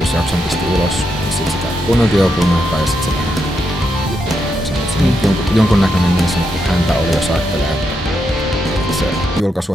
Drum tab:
CC |----------------|x---------------|----------------|----------------|
HH |o-o-o-o-o-o-o-o-|--o-o-o-o-o-o-o-|o-o-o-o-o-o-o-o-|o-o-o-o-o-o-o-o-|
SD |----o--o----o---|----o--o----o---|----o--o----o---|----o--o----o---|
BD |o-----o-o-------|o-------o-o---o-|o-------o-o---o-|o-------o-o---o-|

CC |----------------|
HH |----------------|
SD |---------o-o-o-o|
BD |o-o-o-o-o-o-o-o-|